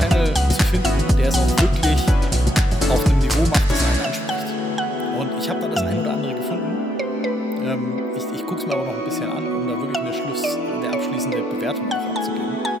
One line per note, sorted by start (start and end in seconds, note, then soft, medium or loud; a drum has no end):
0.00 2.84 E3 medium
0.00 4.00 E3 medium
0.00 2.05 F#3 medium
0.00 2.04 B4 medium
0.00 2.87 B4 medium
0.00 2.05 D#6 medium
0.00 snare soft
0.00 closed hi-hat soft
0.00 shaker soft
0.11 0.22 B3 loud
0.11 0.22 D#4 medium
0.11 0.22 E4 medium
0.11 0.22 F#4 loud
0.11 0.22 E5 loud
0.11 2.08 D#6 medium
0.11 kick loud
0.11 closed hi-hat medium
0.11 shaker medium
0.11 shaker soft
0.26 closed hi-hat soft
0.26 high bongo soft
0.26 shaker soft
0.35 0.52 C#2 loud
0.35 0.86 F#5 loud
0.35 snare soft
0.35 open hi-hat loud
0.35 shaker medium
0.50 closed hi-hat soft
0.50 closed hi-hat medium
0.50 high bongo medium
0.50 high conga medium
0.50 shaker soft
0.60 kick loud
0.60 snare loud
0.60 clap loud
0.60 closed hi-hat medium
0.60 shaker medium
0.60 shaker soft
0.74 closed hi-hat soft
0.74 low conga medium
0.74 shaker soft
0.84 1.01 G#1 medium
0.84 2.05 B3 medium
0.84 2.05 C#4 medium
0.84 2.05 E4 medium
0.84 2.05 F#4 medium
0.84 1.35 E5 loud
0.84 2.87 F#5 medium
0.84 open hi-hat loud
0.84 high bongo medium
0.84 shaker medium
0.99 closed hi-hat medium
0.99 shaker soft
1.09 kick loud
1.09 closed hi-hat medium
1.09 high conga medium
1.09 shaker medium
1.09 shaker soft
1.24 shaker soft
1.34 1.50 B1 loud
1.34 1.57 F#5 loud
1.34 open hi-hat loud
1.34 shaker medium
1.48 closed hi-hat medium
1.48 closed hi-hat soft
1.48 shaker soft
1.58 1.84 E5 loud
1.58 kick loud
1.58 snare loud
1.58 clap loud
1.58 closed hi-hat medium
1.58 shaker medium
1.58 shaker soft
1.72 high bongo medium
1.72 high conga medium
1.72 shaker soft
1.83 2.00 C#2 medium
1.83 3.76 F#5 loud
1.83 open hi-hat loud
1.83 shaker medium
1.97 closed hi-hat soft
1.97 closed hi-hat medium
1.97 shaker soft
2.07 4.04 D3 medium
2.07 4.02 D3 medium
2.07 4.02 A3 medium
2.07 2.24 C#4 loud
2.07 2.24 D4 medium
2.07 2.24 E4 medium
2.07 2.24 B4 loud
2.07 4.02 C#5 medium
2.07 kick loud
2.07 closed hi-hat medium
2.07 shaker medium
2.07 shaker soft
2.22 snare medium
2.22 closed hi-hat soft
2.22 high bongo soft
2.22 shaker soft
2.32 2.49 B1 loud
2.32 snare soft
2.32 open hi-hat loud
2.32 low conga medium
2.32 shaker medium
2.37 7.73 A3 medium
2.47 closed hi-hat medium
2.47 high bongo medium
2.47 high conga loud
2.47 shaker soft
2.57 kick loud
2.57 snare loud
2.57 clap loud
2.57 closed hi-hat medium
2.57 shaker medium
2.57 shaker soft
2.71 closed hi-hat soft
2.71 low conga medium
2.71 shaker soft
2.81 2.98 F#1 medium
2.81 3.28 C#4 medium
2.81 3.28 D4 medium
2.81 3.28 E4 medium
2.81 3.28 A4 loud
2.81 open hi-hat loud
2.81 high bongo medium
2.81 shaker medium
2.96 4.84 C#5 medium
2.96 6.71 E5 medium
2.96 closed hi-hat medium
2.96 shaker soft
3.06 kick loud
3.06 snare soft
3.06 closed hi-hat medium
3.06 high conga medium
3.06 shaker medium
3.06 shaker soft
3.21 closed hi-hat soft
3.21 shaker soft
3.31 3.47 A1 loud
3.31 snare loud
3.31 clap medium
3.31 open hi-hat loud
3.31 shaker medium
3.45 closed hi-hat medium
3.45 low conga medium
3.45 shaker soft
3.55 kick loud
3.55 clap loud
3.55 closed hi-hat medium
3.55 shaker soft
3.55 shaker medium
3.70 4.02 C#4 medium
3.70 4.02 D4 medium
3.70 4.02 E4 medium
3.70 4.02 C#5 loud
3.70 closed hi-hat soft
3.70 high bongo medium
3.70 high conga loud
3.70 shaker soft
3.80 3.96 B1 medium
3.80 snare soft
3.80 open hi-hat loud
3.80 shaker medium
3.94 snare soft
3.94 closed hi-hat medium
3.94 shaker soft
4.04 7.70 A3 medium
4.04 6.01 B3 medium
4.04 5.99 E4 medium
4.04 5.99 F#4 medium
4.04 5.99 G#4 medium
4.04 7.70 B4 medium
4.04 4.27 E5 loud
4.19 closed hi-hat soft
4.19 shaker soft
4.29 4.77 F#5 loud
4.29 shaker medium
4.44 shaker soft
4.54 closed hi-hat medium
4.54 shaker soft
4.62 6.01 F#4 medium
4.68 closed hi-hat soft
4.68 shaker soft
4.78 5.48 F#5 loud
4.93 closed hi-hat soft
4.93 shaker soft
5.03 shaker soft
5.17 shaker soft
5.27 open hi-hat loud
5.27 shaker medium
5.42 closed hi-hat medium
5.42 shaker soft
5.52 closed hi-hat medium
5.52 shaker soft
5.67 closed hi-hat soft
5.67 shaker soft
5.76 6.95 E5 loud
5.91 closed hi-hat medium
5.91 shaker soft
6.01 7.73 C4 medium
6.01 7.72 C4 medium
6.01 7.72 D4 medium
6.01 7.72 G4 medium
6.01 shaker soft
6.16 closed hi-hat soft
6.16 shaker soft
6.20 7.73 G4 medium
6.26 open hi-hat loud
6.26 shaker medium
6.40 shaker soft
6.50 shaker soft
6.65 8.43 B4 medium
6.65 shaker soft
6.75 open hi-hat loud
6.99 7.22 C5 medium
7.14 shaker soft
7.24 7.70 B4 medium
7.24 open hi-hat loud
7.39 shaker soft
7.49 closed hi-hat medium
7.49 shaker soft
7.73 11.87 B3 medium
7.73 12.80 B3 medium
7.73 9.92 D#4 medium
7.73 12.80 E4 medium
7.73 9.92 F#4 medium
7.73 11.87 C#6 medium
7.73 open hi-hat loud
7.73 shaker medium
7.88 closed hi-hat medium
7.97 10.74 E3 medium
7.97 closed hi-hat medium
8.22 12.63 C#6 medium
8.22 open hi-hat loud
8.22 shaker medium
8.61 10.74 F#4 medium
8.71 9.98 C#5 medium
8.71 9.94 D#5 medium
8.71 open hi-hat loud
8.96 closed hi-hat medium
9.21 open hi-hat loud
9.45 closed hi-hat medium
9.70 open hi-hat loud
9.94 11.89 D4 medium
9.94 11.89 A4 medium
9.94 10.40 E5 loud
10.18 11.91 D4 medium
10.18 open hi-hat loud
10.18 shaker medium
10.44 10.94 D5 loud
10.53 12.80 A3 medium
10.68 open hi-hat loud
10.68 shaker medium
10.83 12.80 E5 medium
10.83 closed hi-hat soft
10.93 11.33 C#5 medium
11.17 open hi-hat loud
11.17 shaker medium
11.32 11.64 B4 medium
11.67 open hi-hat loud
11.67 shaker medium
11.91 12.80 A3 medium
11.91 12.80 F#4 medium
11.91 12.80 G#4 medium
11.91 12.80 B4 medium
11.91 12.17 F#5 loud
12.16 12.64 G#5 loud
12.16 open hi-hat loud
12.55 12.80 F#4 medium
12.65 12.80 G#5 loud
12.65 open hi-hat loud